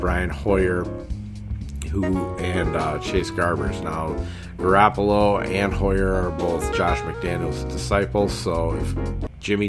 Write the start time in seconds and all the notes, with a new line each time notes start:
0.07 C#2, kick, open hi-hat
0.32 closed hi-hat
0.47 C2 F3 C#4 D#4 C5, open hi-hat
0.58 G#2, kick, open hi-hat
0.84 F3 C#4 D#4 C5, closed hi-hat
0.99 muted upright bass stroke, open hi-hat
1.10 G#2, kick, open hi-hat
1.35 closed hi-hat
1.51 kick
1.61 C#2, kick, open hi-hat
1.87 closed hi-hat
2.02 F#3 C#4 D#4 F4 A#4, muted upright bass stroke, open hi-hat
2.12 F#2 C#4, kick, open hi-hat
2.38 F2 F#4, closed hi-hat
2.54 F#3 A#3 C#4 F4 G#4 A#4, open hi-hat
2.64 A#2 G4 G#4, kick, open hi-hat
2.79 F#4, snare, ride
3.05 G3 A#3 D4 D#4 F4 A#4, muted upright bass stroke, open hi-hat
3.16 G2 E4, kick, open hi-hat
3.41 closed hi-hat
3.56 G#3 C#4 E4 F#4 A#4, open hi-hat
3.67 F#2, kick, open hi-hat
3.92 closed hi-hat
4.07 G3 C4 E4 F4 A4, open hi-hat
4.18 F2, kick, open hi-hat
4.42 closed hi-hat
4.59 G3 C4 E4 F4 A4, open hi-hat
4.68 C2, kick, open hi-hat
4.94 closed hi-hat
5.09 open hi-hat
5.20 A#1, kick, open hi-hat
5.35 G#3 A#3 D4 F4 A#4
5.46 closed hi-hat
5.61 open hi-hat
5.71 F1, kick, open hi-hat
5.97 closed hi-hat
6.14 D#4
6.23 D#2 C#4, kick, open hi-hat
6.38 F#3 A#3 C#4 D#4 A#4, snare
6.48 F#4, snare, closed hi-hat
6.62 G#4, kick, open hi-hat
6.73 A#1 A#4, kick, open hi-hat
6.87 G#4, kick, ride
7.14 A#4, open hi-hat
7.25 C2 F#4, kick, open hi-hat
7.42 F#3 A#3 C4 D#4 A#4
7.52 closed hi-hat
7.66 open hi-hat
7.77 B1, kick, snare, open hi-hat
7.92 kick
8.02 closed hi-hat
8.17 G#3 C4 C#4, open hi-hat
8.21 F4 A#4
8.28 A#1, kick, open hi-hat
8.54 G#1, closed hi-hat
8.69 G#3 C4 C#4 F4 A#4, open hi-hat
8.80 F1, kick, open hi-hat
8.96 G#3 C4 C#4 F4 A#4
9.06 closed hi-hat
9.21 A3 C#4 D#4 F#4 B4, open hi-hat